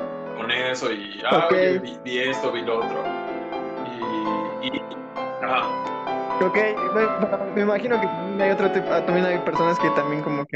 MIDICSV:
0, 0, Header, 1, 2, 480
1, 0, Start_track
1, 0, Key_signature, 0, "minor"
1, 0, Tempo, 590551
1, 452, Time_signature, 3, 2, 24, 8
1, 1895, Tempo, 480769
1, 3335, Tempo, 460476
1, 7175, Tempo, 469484
1, 10227, End_track
2, 0, Start_track
2, 0, Title_t, "Upright piano"
2, 0, Program_c, 0, 0
2, 0, Note_on_c, 0, 40, 54
2, 0, Note_on_c, 0, 52, 44
2, 0, Note_on_c, 0, 56, 46
2, 0, Note_on_c, 0, 62, 46
2, 0, Note_on_c, 0, 73, 88
2, 120, Control_c, 0, 64, 127
2, 211, Note_off_c, 0, 73, 0
2, 213, Note_on_c, 0, 71, 81
2, 428, Note_off_c, 0, 52, 0
2, 429, Note_off_c, 0, 56, 0
2, 430, Note_off_c, 0, 62, 0
2, 445, Note_off_c, 0, 40, 0
2, 453, Note_on_c, 0, 69, 75
2, 454, Note_off_c, 0, 71, 0
2, 456, Note_on_c, 0, 45, 50
2, 471, Control_c, 0, 64, 0
2, 628, Control_c, 0, 64, 127
2, 935, Note_off_c, 0, 45, 0
2, 963, Note_on_c, 0, 52, 42
2, 963, Note_on_c, 0, 57, 42
2, 970, Note_on_c, 0, 61, 43
2, 1405, Note_off_c, 0, 52, 0
2, 1405, Note_off_c, 0, 57, 0
2, 1408, Note_off_c, 0, 61, 0
2, 1438, Note_on_c, 0, 61, 42
2, 1439, Note_on_c, 0, 57, 34
2, 1440, Note_on_c, 0, 52, 40
2, 1674, Note_off_c, 0, 69, 0
2, 1847, Note_on_c, 0, 83, 60
2, 1866, Note_off_c, 0, 57, 0
2, 1866, Note_off_c, 0, 61, 0
2, 1867, Note_off_c, 0, 52, 0
2, 1891, Note_on_c, 0, 81, 95
2, 1892, Note_on_c, 0, 33, 58
2, 1897, Note_off_c, 0, 83, 0
2, 1900, Note_on_c, 0, 45, 66
2, 1906, Note_on_c, 0, 69, 63
2, 1908, Control_c, 0, 64, 0
2, 1911, Note_on_c, 0, 76, 73
2, 2030, Control_c, 0, 64, 127
2, 2128, Note_off_c, 0, 33, 0
2, 2133, Note_off_c, 0, 45, 0
2, 2138, Note_on_c, 0, 57, 46
2, 2140, Note_on_c, 0, 52, 43
2, 2140, Note_on_c, 0, 60, 45
2, 2352, Note_off_c, 0, 69, 0
2, 2355, Note_off_c, 0, 76, 0
2, 2356, Note_off_c, 0, 57, 0
2, 2357, Note_off_c, 0, 52, 0
2, 2357, Note_off_c, 0, 60, 0
2, 2376, Note_on_c, 0, 79, 99
2, 2378, Note_off_c, 0, 81, 0
2, 2382, Note_on_c, 0, 52, 48
2, 2385, Note_on_c, 0, 67, 70
2, 2386, Note_on_c, 0, 60, 55
2, 2389, Note_on_c, 0, 57, 53
2, 2597, Note_off_c, 0, 52, 0
2, 2599, Note_off_c, 0, 60, 0
2, 2600, Note_off_c, 0, 57, 0
2, 2605, Note_off_c, 0, 67, 0
2, 2607, Note_on_c, 0, 77, 91
2, 2615, Note_on_c, 0, 65, 73
2, 2616, Note_on_c, 0, 52, 49
2, 2617, Note_off_c, 0, 79, 0
2, 2621, Note_on_c, 0, 57, 45
2, 2624, Note_on_c, 0, 60, 52
2, 2829, Note_off_c, 0, 52, 0
2, 2830, Note_on_c, 0, 76, 80
2, 2832, Note_off_c, 0, 57, 0
2, 2835, Note_off_c, 0, 60, 0
2, 2838, Note_off_c, 0, 65, 0
2, 2840, Note_on_c, 0, 72, 60
2, 2844, Note_on_c, 0, 52, 51
2, 2845, Note_on_c, 0, 64, 69
2, 2847, Note_on_c, 0, 57, 51
2, 2850, Note_off_c, 0, 77, 0
2, 2851, Note_on_c, 0, 60, 50
2, 3064, Note_off_c, 0, 52, 0
2, 3066, Note_off_c, 0, 57, 0
2, 3069, Note_off_c, 0, 60, 0
2, 3070, Note_off_c, 0, 72, 0
2, 3072, Note_off_c, 0, 64, 0
2, 3082, Note_off_c, 0, 76, 0
2, 3085, Note_on_c, 0, 79, 91
2, 3096, Note_on_c, 0, 67, 65
2, 3105, Note_on_c, 0, 52, 50
2, 3105, Note_on_c, 0, 57, 48
2, 3105, Note_on_c, 0, 60, 53
2, 3315, Note_off_c, 0, 52, 0
2, 3315, Note_off_c, 0, 57, 0
2, 3315, Note_off_c, 0, 60, 0
2, 3318, Note_off_c, 0, 67, 0
2, 3327, Note_on_c, 0, 36, 54
2, 3328, Note_on_c, 0, 81, 76
2, 3329, Note_off_c, 0, 79, 0
2, 3333, Note_on_c, 0, 69, 56
2, 3334, Note_on_c, 0, 76, 59
2, 3340, Note_on_c, 0, 48, 58
2, 3351, Control_c, 0, 64, 0
2, 3517, Control_c, 0, 64, 127
2, 3562, Note_off_c, 0, 69, 0
2, 3562, Note_off_c, 0, 76, 0
2, 3568, Note_off_c, 0, 36, 0
2, 3575, Note_off_c, 0, 48, 0
2, 3576, Note_off_c, 0, 81, 0
2, 3592, Note_on_c, 0, 83, 93
2, 3593, Note_on_c, 0, 71, 70
2, 3603, Note_on_c, 0, 52, 53
2, 3603, Note_on_c, 0, 60, 50
2, 3606, Note_on_c, 0, 57, 43
2, 3810, Note_off_c, 0, 52, 0
2, 3810, Note_off_c, 0, 60, 0
2, 3812, Note_off_c, 0, 57, 0
2, 3812, Note_off_c, 0, 71, 0
2, 3828, Note_off_c, 0, 83, 0
2, 3831, Note_on_c, 0, 84, 103
2, 3842, Note_on_c, 0, 81, 85
2, 3843, Note_on_c, 0, 52, 51
2, 3845, Note_on_c, 0, 57, 54
2, 3845, Note_on_c, 0, 72, 78
2, 3861, Note_on_c, 0, 60, 58
2, 4050, Note_off_c, 0, 52, 0
2, 4051, Note_off_c, 0, 57, 0
2, 4059, Note_off_c, 0, 60, 0
2, 4080, Note_on_c, 0, 52, 53
2, 4083, Note_on_c, 0, 57, 50
2, 4088, Note_on_c, 0, 60, 57
2, 4288, Note_off_c, 0, 52, 0
2, 4290, Note_off_c, 0, 57, 0
2, 4293, Note_off_c, 0, 60, 0
2, 4310, Note_on_c, 0, 52, 47
2, 4315, Note_on_c, 0, 57, 54
2, 4319, Note_on_c, 0, 60, 50
2, 4524, Note_off_c, 0, 52, 0
2, 4528, Note_off_c, 0, 57, 0
2, 4528, Note_off_c, 0, 60, 0
2, 4540, Note_on_c, 0, 52, 48
2, 4544, Note_on_c, 0, 60, 53
2, 4546, Note_on_c, 0, 57, 51
2, 4758, Note_off_c, 0, 81, 0
2, 4759, Note_off_c, 0, 72, 0
2, 4762, Note_off_c, 0, 52, 0
2, 4764, Note_off_c, 0, 60, 0
2, 4764, Note_off_c, 0, 84, 0
2, 4765, Note_off_c, 0, 57, 0
2, 4779, Note_on_c, 0, 84, 101
2, 4780, Note_on_c, 0, 36, 58
2, 4792, Note_on_c, 0, 72, 79
2, 4792, Note_on_c, 0, 79, 76
2, 4794, Note_on_c, 0, 48, 64
2, 4803, Control_c, 0, 64, 0
2, 4927, Control_c, 0, 64, 127
2, 5021, Note_off_c, 0, 36, 0
2, 5028, Note_off_c, 0, 48, 0
2, 5038, Note_on_c, 0, 52, 53
2, 5039, Note_on_c, 0, 55, 52
2, 5043, Note_on_c, 0, 60, 51
2, 5241, Note_off_c, 0, 72, 0
2, 5241, Note_off_c, 0, 79, 0
2, 5253, Note_off_c, 0, 52, 0
2, 5253, Note_off_c, 0, 55, 0
2, 5255, Note_off_c, 0, 60, 0
2, 5267, Note_on_c, 0, 83, 105
2, 5269, Note_off_c, 0, 84, 0
2, 5273, Note_on_c, 0, 71, 81
2, 5274, Note_on_c, 0, 52, 51
2, 5274, Note_on_c, 0, 55, 55
2, 5278, Note_on_c, 0, 60, 55
2, 5487, Note_off_c, 0, 52, 0
2, 5487, Note_off_c, 0, 55, 0
2, 5489, Note_off_c, 0, 60, 0
2, 5493, Note_on_c, 0, 81, 90
2, 5494, Note_off_c, 0, 71, 0
2, 5506, Note_on_c, 0, 69, 77
2, 5508, Note_off_c, 0, 83, 0
2, 5509, Note_on_c, 0, 55, 52
2, 5510, Note_on_c, 0, 52, 49
2, 5517, Note_on_c, 0, 60, 53
2, 5723, Note_off_c, 0, 52, 0
2, 5723, Note_off_c, 0, 55, 0
2, 5727, Note_off_c, 0, 60, 0
2, 5727, Note_on_c, 0, 79, 104
2, 5728, Note_off_c, 0, 69, 0
2, 5739, Note_off_c, 0, 81, 0
2, 5740, Note_on_c, 0, 67, 75
2, 5741, Note_on_c, 0, 52, 55
2, 5743, Note_on_c, 0, 76, 71
2, 5744, Note_on_c, 0, 55, 52
2, 5751, Note_on_c, 0, 60, 59
2, 5959, Note_off_c, 0, 52, 0
2, 5961, Note_off_c, 0, 55, 0
2, 5965, Note_off_c, 0, 60, 0
2, 5966, Note_off_c, 0, 67, 0
2, 5968, Note_off_c, 0, 76, 0
2, 5971, Note_on_c, 0, 83, 100
2, 5974, Note_on_c, 0, 71, 75
2, 5976, Note_off_c, 0, 79, 0
2, 5982, Note_on_c, 0, 52, 55
2, 5985, Note_on_c, 0, 55, 51
2, 5986, Note_on_c, 0, 60, 58
2, 6199, Note_off_c, 0, 52, 0
2, 6200, Note_off_c, 0, 55, 0
2, 6201, Note_off_c, 0, 60, 0
2, 6202, Note_off_c, 0, 71, 0
2, 6214, Note_on_c, 0, 28, 59
2, 6214, Note_on_c, 0, 84, 89
2, 6217, Note_off_c, 0, 83, 0
2, 6230, Note_on_c, 0, 40, 70
2, 6230, Note_on_c, 0, 79, 66
2, 6231, Note_on_c, 0, 72, 64
2, 6241, Control_c, 0, 64, 0
2, 6359, Control_c, 0, 64, 127
2, 6448, Note_off_c, 0, 79, 0
2, 6449, Note_off_c, 0, 28, 0
2, 6449, Note_off_c, 0, 72, 0
2, 6456, Note_off_c, 0, 84, 0
2, 6457, Note_off_c, 0, 40, 0
2, 6458, Note_on_c, 0, 86, 115
2, 6467, Note_on_c, 0, 52, 55
2, 6470, Note_on_c, 0, 74, 86
2, 6476, Note_on_c, 0, 55, 54
2, 6477, Note_on_c, 0, 60, 55
2, 6678, Note_off_c, 0, 52, 0
2, 6683, Note_off_c, 0, 55, 0
2, 6683, Note_off_c, 0, 60, 0
2, 6687, Note_off_c, 0, 74, 0
2, 6694, Note_on_c, 0, 88, 112
2, 6697, Note_off_c, 0, 86, 0
2, 6705, Note_on_c, 0, 52, 60
2, 6705, Note_on_c, 0, 76, 98
2, 6706, Note_on_c, 0, 84, 93
2, 6715, Note_on_c, 0, 55, 59
2, 6715, Note_on_c, 0, 60, 67
2, 6916, Note_off_c, 0, 52, 0
2, 6921, Note_off_c, 0, 55, 0
2, 6921, Note_off_c, 0, 60, 0
2, 6958, Note_on_c, 0, 52, 59
2, 6961, Note_on_c, 0, 55, 60
2, 6966, Note_on_c, 0, 60, 62
2, 7162, Note_off_c, 0, 52, 0
2, 7164, Note_off_c, 0, 55, 0
2, 7167, Note_off_c, 0, 60, 0
2, 7188, Note_on_c, 0, 52, 62
2, 7201, Note_on_c, 0, 55, 55
2, 7203, Note_on_c, 0, 60, 59
2, 7396, Note_off_c, 0, 52, 0
2, 7403, Note_off_c, 0, 55, 0
2, 7404, Note_off_c, 0, 60, 0
2, 7424, Note_on_c, 0, 52, 63
2, 7429, Note_on_c, 0, 55, 59
2, 7431, Note_on_c, 0, 60, 64
2, 7616, Note_off_c, 0, 76, 0
2, 7616, Note_off_c, 0, 84, 0
2, 7636, Note_off_c, 0, 52, 0
2, 7638, Note_off_c, 0, 55, 0
2, 7640, Note_off_c, 0, 60, 0
2, 7651, Note_off_c, 0, 88, 0
2, 7652, Note_on_c, 0, 81, 111
2, 7656, Note_on_c, 0, 33, 67
2, 7663, Note_on_c, 0, 45, 80
2, 7665, Note_on_c, 0, 69, 81
2, 7666, Note_on_c, 0, 76, 85
2, 7668, Control_c, 0, 64, 0
2, 7794, Control_c, 0, 64, 127
2, 7890, Note_off_c, 0, 33, 0
2, 7893, Note_off_c, 0, 45, 0
2, 7904, Note_on_c, 0, 52, 60
2, 7905, Note_on_c, 0, 57, 54
2, 7910, Note_on_c, 0, 61, 59
2, 8111, Note_off_c, 0, 69, 0
2, 8111, Note_off_c, 0, 76, 0
2, 8119, Note_off_c, 0, 52, 0
2, 8119, Note_off_c, 0, 57, 0
2, 8122, Note_off_c, 0, 61, 0
2, 8133, Note_on_c, 0, 80, 122
2, 8135, Note_on_c, 0, 68, 86
2, 8138, Note_off_c, 0, 81, 0
2, 8140, Note_on_c, 0, 52, 63
2, 8146, Note_on_c, 0, 57, 61
2, 8149, Note_on_c, 0, 61, 69
2, 8356, Note_off_c, 0, 52, 0
2, 8360, Note_off_c, 0, 57, 0
2, 8361, Note_off_c, 0, 68, 0
2, 8362, Note_off_c, 0, 61, 0
2, 8364, Note_on_c, 0, 78, 109
2, 8373, Note_on_c, 0, 66, 86
2, 8376, Note_on_c, 0, 52, 65
2, 8377, Note_off_c, 0, 80, 0
2, 8380, Note_on_c, 0, 57, 61
2, 8388, Note_on_c, 0, 61, 70
2, 8596, Note_off_c, 0, 52, 0
2, 8598, Note_off_c, 0, 57, 0
2, 8602, Note_off_c, 0, 66, 0
2, 8603, Note_off_c, 0, 61, 0
2, 8607, Note_on_c, 0, 76, 97
2, 8615, Note_off_c, 0, 78, 0
2, 8618, Note_on_c, 0, 73, 84
2, 8621, Note_on_c, 0, 64, 78
2, 8623, Note_on_c, 0, 52, 60
2, 8626, Note_on_c, 0, 57, 58
2, 8630, Note_on_c, 0, 61, 60
2, 8841, Note_off_c, 0, 52, 0
2, 8843, Note_off_c, 0, 57, 0
2, 8845, Note_off_c, 0, 61, 0
2, 8846, Note_off_c, 0, 73, 0
2, 8846, Note_on_c, 0, 80, 119
2, 8847, Note_off_c, 0, 64, 0
2, 8854, Note_on_c, 0, 68, 87
2, 8856, Note_on_c, 0, 52, 57
2, 8857, Note_off_c, 0, 76, 0
2, 8860, Note_on_c, 0, 57, 58
2, 8867, Note_on_c, 0, 61, 63
2, 9073, Note_off_c, 0, 52, 0
2, 9075, Note_off_c, 0, 57, 0
2, 9079, Note_off_c, 0, 61, 0
2, 9079, Note_off_c, 0, 68, 0
2, 9084, Note_on_c, 0, 81, 89
2, 9091, Note_on_c, 0, 76, 67
2, 9092, Note_off_c, 0, 80, 0
2, 9096, Note_on_c, 0, 37, 77
2, 9101, Note_on_c, 0, 69, 65
2, 9119, Control_c, 0, 64, 0
2, 9248, Control_c, 0, 64, 127
2, 9313, Note_off_c, 0, 76, 0
2, 9318, Note_off_c, 0, 69, 0
2, 9318, Note_on_c, 0, 83, 126
2, 9325, Note_off_c, 0, 37, 0
2, 9326, Note_off_c, 0, 81, 0
2, 9330, Note_on_c, 0, 52, 55
2, 9330, Note_on_c, 0, 71, 87
2, 9332, Note_on_c, 0, 57, 57
2, 9339, Note_on_c, 0, 61, 61
2, 9545, Note_off_c, 0, 52, 0
2, 9546, Note_off_c, 0, 57, 0
2, 9549, Note_off_c, 0, 61, 0
2, 9552, Note_off_c, 0, 71, 0
2, 9563, Note_off_c, 0, 83, 0
2, 9563, Note_on_c, 0, 85, 127
2, 9566, Note_on_c, 0, 81, 101
2, 9571, Note_on_c, 0, 52, 68
2, 9571, Note_on_c, 0, 57, 70
2, 9575, Note_on_c, 0, 73, 105
2, 9578, Note_on_c, 0, 61, 67
2, 9787, Note_off_c, 0, 52, 0
2, 9787, Note_off_c, 0, 57, 0
2, 9791, Note_off_c, 0, 61, 0
2, 9812, Note_on_c, 0, 52, 54
2, 9819, Note_on_c, 0, 61, 67
2, 9824, Note_on_c, 0, 57, 59
2, 10029, Note_off_c, 0, 52, 0
2, 10033, Note_off_c, 0, 61, 0
2, 10035, Note_off_c, 0, 57, 0
2, 10060, Note_on_c, 0, 52, 63
2, 10061, Note_on_c, 0, 57, 62
2, 10076, Note_on_c, 0, 61, 65
2, 10227, Note_off_c, 0, 52, 0
2, 10227, Note_off_c, 0, 57, 0
2, 10227, Note_off_c, 0, 61, 0
2, 10227, Note_off_c, 0, 73, 0
2, 10227, Note_off_c, 0, 81, 0
2, 10227, Note_off_c, 0, 85, 0
2, 10227, End_track
0, 0, End_of_file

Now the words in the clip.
con eso y, ah, Ok. oye, vi, vi esto, vi lo otro. Y, y ajá, Ok, bueno, me imagino que también hay otro tipo, ah, también hay personas que también como que